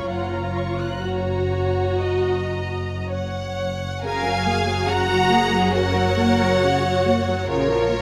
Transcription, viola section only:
0.06 F4
1.02 F#4
4.04 C#3 F#4
4.25 F#3
4.47 A#3
4.67 F#3
4.88 C#3
5.10 F#3
5.31 A#3
5.52 F#3
5.74 C#3
5.95 F#3
6.18 A#3
6.40 F#3
6.63 C#3
6.84 F#3
7.06 A#3
7.27 F#3
7.49 C#3
7.69 F3
7.91 A#3

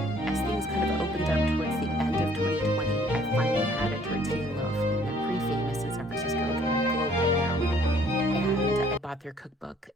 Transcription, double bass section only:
Already playing: G#1
0.19 C2
0.68 D2
1.17 D#2
1.65 D#2
2.13 G1
2.38 G1
2.61 G#1
2.85 G#1
3.08 A#1
3.32 A#1
3.56 G#1
3.80 G#1
4.05 G1
4.54 G#1
5.06 A#1
6.11 D#2
7.11 F1
7.60 D#2
8.08 C2

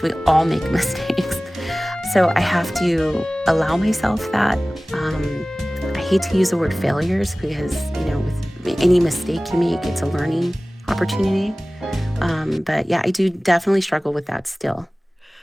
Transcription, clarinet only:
Already playing: A4
0.63 A#4
0.85 C5
0.99 C#5
1.69 F5
2.04 F#5
2.28 F5
2.40 D#5
2.65 C5
2.76 F5
2.99 D#5
3.13 C#5
3.71 C5
4.05 C5
4.19 A4
4.91 A#4
5.13 C5
5.96 C#5
6.19 F5
6.32 A#4
6.54 C5

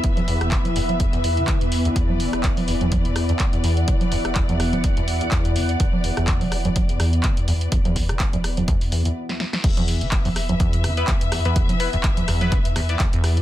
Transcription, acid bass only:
0.17 E2
0.28 E2
0.52 D3
0.76 E2
1.00 E2
1.13 E2
1.24 E2
1.37 D3
1.61 E2
1.85 D2
1.96 E2
2.20 D3
2.44 E2
2.68 E2
2.81 E2
3.05 D3
3.29 E2
3.53 E2
3.64 E2
3.88 D3
4.12 E2
4.36 E2
4.49 E2
4.73 D3
4.97 E2
5.21 E2
5.32 E2
5.56 D3
5.80 E2
6.04 E2
6.17 E2
6.41 D3
6.65 E2
6.89 E2
7.00 E2
7.24 D3
7.48 E2
7.72 E2
7.85 E2
8.09 D3
8.33 E2
8.57 E2
8.68 E2
8.92 E2
9.05 E2
9.64 E2
9.77 E2
10.01 D3
10.25 E2
10.49 E2
10.60 E2
10.84 D3
11.08 E2
11.32 E2
11.45 E2
11.69 D3
11.93 E2
12.17 E2
12.28 E2
12.52 D3
12.76 E2
13.00 E2
13.13 E2
13.37 D3

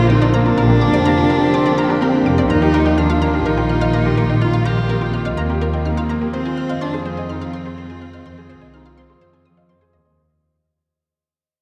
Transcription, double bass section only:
Already playing: A#1
0.57 A#1
0.93 F1
2.26 F1
2.50 D#2
3.46 A#1
5.38 D#2
6.70 F2
8.25 F2
8.61 C2
9.21 F2
9.94 D#2
10.06 D#2

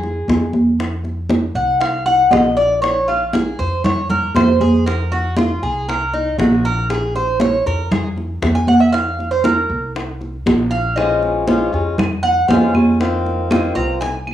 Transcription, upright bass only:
Already playing: F2
0.28 F2
1.55 C2
2.32 A#1
3.59 F2
4.35 F2
5.63 C2
6.39 A#1
7.66 F2
8.43 F2
9.70 C2
10.47 A#1
11.73 F2
12.49 F2
13.75 C2

